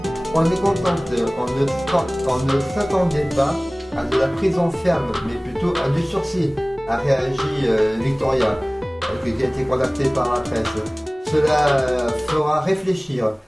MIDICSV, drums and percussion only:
0, 0, Header, 1, 2, 480
1, 0, Start_track
1, 0, Tempo, 408163
1, 52, Time_signature, 4, 2, 24, 8
1, 14572, End_track
2, 0, Start_track
2, 0, Title_t, "Drums"
2, 51, Note_on_c, 9, 42, 81
2, 169, Note_off_c, 9, 42, 0
2, 183, Note_on_c, 9, 42, 57
2, 292, Note_off_c, 9, 42, 0
2, 292, Note_on_c, 9, 42, 87
2, 409, Note_off_c, 9, 42, 0
2, 417, Note_on_c, 9, 42, 67
2, 532, Note_off_c, 9, 42, 0
2, 532, Note_on_c, 9, 42, 68
2, 649, Note_off_c, 9, 42, 0
2, 659, Note_on_c, 9, 42, 67
2, 771, Note_off_c, 9, 42, 0
2, 771, Note_on_c, 9, 42, 82
2, 889, Note_off_c, 9, 42, 0
2, 894, Note_on_c, 9, 42, 68
2, 1011, Note_off_c, 9, 42, 0
2, 1011, Note_on_c, 9, 42, 90
2, 1012, Note_on_c, 9, 39, 126
2, 1129, Note_off_c, 9, 42, 0
2, 1130, Note_off_c, 9, 39, 0
2, 1141, Note_on_c, 9, 42, 65
2, 1252, Note_off_c, 9, 42, 0
2, 1252, Note_on_c, 9, 42, 49
2, 1370, Note_off_c, 9, 42, 0
2, 1379, Note_on_c, 9, 42, 84
2, 1494, Note_off_c, 9, 42, 0
2, 1494, Note_on_c, 9, 42, 60
2, 1612, Note_off_c, 9, 42, 0
2, 1734, Note_on_c, 9, 42, 81
2, 1852, Note_off_c, 9, 42, 0
2, 1972, Note_on_c, 9, 42, 81
2, 2090, Note_off_c, 9, 42, 0
2, 2104, Note_on_c, 9, 42, 58
2, 2212, Note_off_c, 9, 42, 0
2, 2212, Note_on_c, 9, 39, 100
2, 2212, Note_on_c, 9, 42, 85
2, 2329, Note_off_c, 9, 39, 0
2, 2330, Note_off_c, 9, 42, 0
2, 2337, Note_on_c, 9, 42, 64
2, 2452, Note_off_c, 9, 42, 0
2, 2452, Note_on_c, 9, 42, 77
2, 2516, Note_off_c, 9, 42, 0
2, 2516, Note_on_c, 9, 42, 66
2, 2579, Note_off_c, 9, 42, 0
2, 2579, Note_on_c, 9, 42, 58
2, 2635, Note_off_c, 9, 42, 0
2, 2635, Note_on_c, 9, 42, 47
2, 2692, Note_on_c, 9, 46, 81
2, 2753, Note_off_c, 9, 42, 0
2, 2810, Note_off_c, 9, 46, 0
2, 2815, Note_on_c, 9, 42, 66
2, 2932, Note_off_c, 9, 42, 0
2, 2932, Note_on_c, 9, 39, 126
2, 2932, Note_on_c, 9, 42, 88
2, 3049, Note_off_c, 9, 42, 0
2, 3050, Note_off_c, 9, 39, 0
2, 3061, Note_on_c, 9, 42, 63
2, 3171, Note_off_c, 9, 42, 0
2, 3171, Note_on_c, 9, 42, 48
2, 3289, Note_off_c, 9, 42, 0
2, 3299, Note_on_c, 9, 42, 82
2, 3414, Note_off_c, 9, 42, 0
2, 3414, Note_on_c, 9, 42, 62
2, 3531, Note_off_c, 9, 42, 0
2, 3654, Note_on_c, 9, 42, 80
2, 3772, Note_off_c, 9, 42, 0
2, 3892, Note_on_c, 9, 49, 94
2, 4010, Note_off_c, 9, 49, 0
2, 4852, Note_on_c, 9, 39, 126
2, 4970, Note_off_c, 9, 39, 0
2, 6051, Note_on_c, 9, 39, 100
2, 6169, Note_off_c, 9, 39, 0
2, 6772, Note_on_c, 9, 39, 126
2, 6889, Note_off_c, 9, 39, 0
2, 8692, Note_on_c, 9, 39, 125
2, 8810, Note_off_c, 9, 39, 0
2, 9891, Note_on_c, 9, 39, 101
2, 10009, Note_off_c, 9, 39, 0
2, 10612, Note_on_c, 9, 39, 118
2, 10730, Note_off_c, 9, 39, 0
2, 11573, Note_on_c, 9, 42, 79
2, 11690, Note_off_c, 9, 42, 0
2, 11704, Note_on_c, 9, 42, 58
2, 11813, Note_off_c, 9, 42, 0
2, 11813, Note_on_c, 9, 42, 88
2, 11930, Note_off_c, 9, 42, 0
2, 11937, Note_on_c, 9, 42, 62
2, 12053, Note_off_c, 9, 42, 0
2, 12053, Note_on_c, 9, 42, 63
2, 12171, Note_off_c, 9, 42, 0
2, 12180, Note_on_c, 9, 42, 64
2, 12293, Note_off_c, 9, 42, 0
2, 12293, Note_on_c, 9, 42, 78
2, 12411, Note_off_c, 9, 42, 0
2, 12415, Note_on_c, 9, 42, 63
2, 12532, Note_off_c, 9, 42, 0
2, 12532, Note_on_c, 9, 39, 127
2, 12532, Note_on_c, 9, 42, 90
2, 12649, Note_off_c, 9, 42, 0
2, 12650, Note_off_c, 9, 39, 0
2, 12662, Note_on_c, 9, 42, 62
2, 12773, Note_off_c, 9, 42, 0
2, 12773, Note_on_c, 9, 42, 49
2, 12890, Note_off_c, 9, 42, 0
2, 12900, Note_on_c, 9, 42, 84
2, 13014, Note_off_c, 9, 42, 0
2, 13014, Note_on_c, 9, 42, 59
2, 13131, Note_off_c, 9, 42, 0
2, 13254, Note_on_c, 9, 42, 80
2, 13372, Note_off_c, 9, 42, 0
2, 13492, Note_on_c, 9, 42, 77
2, 13610, Note_off_c, 9, 42, 0
2, 13624, Note_on_c, 9, 42, 57
2, 13732, Note_on_c, 9, 39, 96
2, 13733, Note_off_c, 9, 42, 0
2, 13733, Note_on_c, 9, 42, 85
2, 13849, Note_off_c, 9, 39, 0
2, 13850, Note_off_c, 9, 42, 0
2, 13857, Note_on_c, 9, 42, 61
2, 13972, Note_off_c, 9, 42, 0
2, 13972, Note_on_c, 9, 42, 62
2, 14089, Note_off_c, 9, 42, 0
2, 14099, Note_on_c, 9, 42, 65
2, 14212, Note_off_c, 9, 42, 0
2, 14212, Note_on_c, 9, 42, 81
2, 14329, Note_off_c, 9, 42, 0
2, 14334, Note_on_c, 9, 42, 64
2, 14452, Note_off_c, 9, 42, 0
2, 14452, Note_on_c, 9, 39, 124
2, 14452, Note_on_c, 9, 42, 86
2, 14569, Note_off_c, 9, 42, 0
2, 14570, Note_off_c, 9, 39, 0
2, 14572, End_track
0, 0, End_of_file